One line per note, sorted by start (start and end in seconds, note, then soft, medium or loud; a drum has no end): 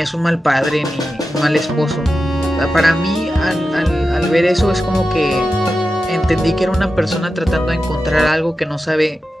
0.62 snare medium
0.84 snare medium
0.99 snare medium
1.19 snare medium
1.35 1.73 D#4 medium
1.35 snare medium
1.55 snare medium
1.69 2.06 A#3 medium
1.69 mid tom medium
1.91 mid tom medium
2.05 3.31 D#2 medium
2.05 2.33 D#3 medium
2.05 2.33 C#4 medium
2.05 2.74 C#4 medium
2.05 2.34 F4 medium
2.05 2.34 F#4 medium
2.05 4.19 A#4 medium
2.05 4.19 A#5 medium
2.05 kick loud
2.05 closed hi-hat medium
2.05 muted conga soft
2.41 3.19 D#3 medium
2.41 3.19 C#4 medium
2.41 3.20 F4 medium
2.41 3.20 F#4 medium
2.41 closed hi-hat medium
2.41 muted conga soft
2.77 3.16 C#4 medium
2.77 cross-stick medium
2.77 closed hi-hat medium
2.77 high conga medium
3.15 3.91 D#4 medium
3.15 closed hi-hat medium
3.36 kick medium
3.49 4.53 D#3 medium
3.49 4.54 F#3 medium
3.49 4.53 C#4 medium
3.49 4.54 F4 medium
3.49 closed hi-hat medium
3.49 muted conga soft
3.86 4.18 C#2 medium
3.86 4.62 F4 medium
3.86 kick medium
3.86 closed hi-hat medium
3.86 muted conga soft
3.86 low conga medium
4.22 cross-stick loud
4.22 closed hi-hat medium
4.22 high conga medium
4.42 high conga soft
4.57 4.91 G#1 medium
4.57 5.18 G#3 medium
4.57 5.19 F#4 medium
4.57 4.80 F#4 medium
4.57 5.19 A#4 medium
4.57 4.67 B4 medium
4.57 7.08 C#5 medium
4.57 7.08 C#6 loud
4.57 kick medium
4.57 closed hi-hat medium
4.57 high conga medium
4.67 5.23 C#5 medium
4.79 closed hi-hat soft
4.83 7.45 F#4 medium
4.94 5.13 G#1 medium
4.94 closed hi-hat medium
4.94 muted conga soft
5.29 6.07 G#3 medium
5.29 6.08 F#4 medium
5.29 6.08 A#4 medium
5.29 6.09 D#5 medium
5.29 muted fingered electric bass stroke soft
5.29 closed hi-hat medium
5.29 muted conga soft
5.52 5.97 G#2 medium
5.52 closed hi-hat soft
5.65 cross-stick medium
5.65 closed hi-hat medium
5.65 high conga medium
6.03 muted fingered electric bass stroke soft
6.03 closed hi-hat medium
6.24 6.56 G#1 medium
6.24 kick medium
6.38 7.42 G#3 medium
6.38 7.42 F#4 medium
6.38 7.42 A#4 medium
6.38 7.43 C#5 medium
6.38 closed hi-hat medium
6.38 muted conga soft
6.38 low conga medium
6.74 6.93 A#1 medium
6.74 kick medium
6.74 closed hi-hat medium
6.74 muted conga soft
6.74 low conga medium
6.96 7.09 G#2 medium
7.11 cross-stick loud
7.11 closed hi-hat medium
7.11 high conga medium
7.32 high conga soft
7.46 8.28 B1 medium
7.46 8.07 B3 medium
7.46 8.07 F#4 medium
7.46 8.28 B4 medium
7.46 8.08 B4 medium
7.46 7.56 C#5 medium
7.46 8.28 B5 medium
7.46 kick medium
7.46 closed hi-hat medium
7.46 high conga medium
7.56 8.12 D#5 medium
7.83 closed hi-hat medium
7.83 muted conga soft
8.06 cross-stick soft
8.18 8.28 B3 medium
8.18 8.28 F#4 medium
8.18 8.28 B4 medium
8.18 8.28 D#5 medium
8.18 closed hi-hat medium
8.18 muted conga soft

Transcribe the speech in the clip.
es un mal padre, ni un mal esposo. Para mí, al, ver eso, es como que entendí que era una persona tratando de encontrar algo que no sabe